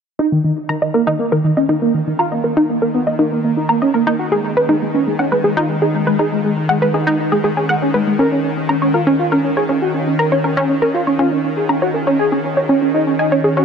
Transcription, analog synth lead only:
0.19 D#4
0.32 D#3
0.44 D#3
0.69 D#3
0.82 D#3
0.94 A#3
1.07 D#3
1.19 A#3
1.32 D#3
1.44 D#3
1.57 C#4
1.69 D#3
1.82 A#3
1.94 D#3
2.07 D#3
2.19 F4
2.32 A#3
2.44 A#3
2.69 A#3
2.82 A#3
2.94 B3
3.07 A#3
3.19 A#3
3.32 A#3
3.44 A#3
3.57 D#4
3.69 A#3
3.82 C#4
3.94 A#3
4.07 A#3
4.19 F#4
4.32 G#3
4.44 G#3
4.69 G#3
4.82 G#3
4.94 C#4
5.07 G#3
5.19 C#4
5.32 G#3
5.44 G#3
5.57 F4
5.69 G#3
5.82 D#4
5.94 G#3
6.07 G#3
6.19 G#4
6.32 G#3
6.44 G#3
6.69 G#3
6.82 G#3
6.94 D#4
7.07 G#3
7.19 D#4
7.32 G#3
7.44 G#3
7.57 C#4
7.69 G#3
7.82 C#4
7.94 G#3
8.07 G#3
8.19 A#4
8.32 C#4
8.44 C#4
8.69 C#4
8.82 C#4
8.94 F4
9.07 C#4
9.19 F4
9.32 C#4
9.44 C#4
9.57 G#4
9.69 C#4
9.82 F#4
9.94 C#4
10.07 C#4
10.19 A#4
10.32 C#4
10.44 C#4
10.69 C#4
10.82 C#4
10.94 F4
11.07 C#4
11.19 F4
11.32 C#4
11.44 C#4
11.57 G#4
11.69 C#4
11.82 F#4
11.94 C#4
12.07 C#4
12.19 G#4
12.32 C#4
12.44 C#4
12.69 C#4
12.82 C#4
12.94 D#4
13.07 C#4
13.19 D#4
13.32 C#4
13.44 C#4
13.57 F#4

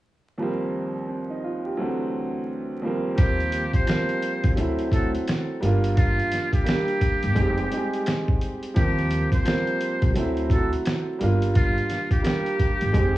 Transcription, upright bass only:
3.18 D#2
4.44 C2
4.58 D2
5.63 G1
7.24 G1
7.36 F1
8.77 D#2
10.02 C2
10.16 D2
11.21 G1
12.82 G1
12.94 F1

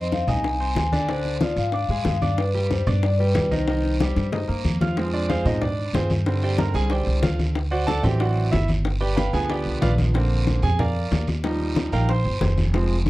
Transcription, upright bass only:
Already playing: F2
0.27 C2
0.75 D2
1.56 G#2
1.89 G#2
2.05 G2
2.87 G2
3.35 C2
4.16 G2
4.49 G2
4.64 F2
5.45 G#2
5.93 G2
6.74 C2
7.07 C2
7.23 D2
8.03 A1
8.52 G1
9.33 D2
9.66 C2
9.82 A#1
10.63 F2
11.11 D#2
11.92 A#1
12.25 G1
12.41 F1

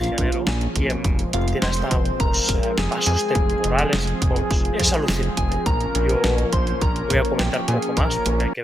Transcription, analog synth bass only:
0.18 A#1
0.47 A#1
0.76 A#1
1.05 F1
1.33 F1
1.62 F1
1.91 F1
2.20 F1
2.49 F1
2.77 F1
3.06 F2
3.35 F1
3.64 F1
3.93 F1
4.22 F1
4.51 F1
4.80 F2
5.08 F1
5.37 F1
5.66 A#1
5.95 A#1
6.24 A#1
6.53 A#1
6.81 A#1
7.10 A#1
7.39 A#1
7.68 A#2
7.97 A#1
8.26 A#1

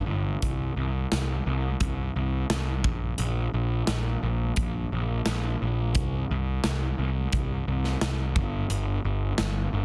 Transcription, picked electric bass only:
0.06 G1
0.43 C2
0.76 C2
1.12 C2
1.46 C2
1.80 C2
2.16 C2
2.50 C2
2.84 A#1
3.19 A#1
3.54 A#1
3.87 A#1
4.23 A#1
4.56 A#1
4.92 A#1
5.27 A#1
5.62 A#1
5.95 C2
6.31 C2
6.65 C2
6.98 C2
7.33 C2
7.67 C2
8.02 C2
8.36 G1
8.70 G1
9.05 G1
9.39 G1
9.73 G1

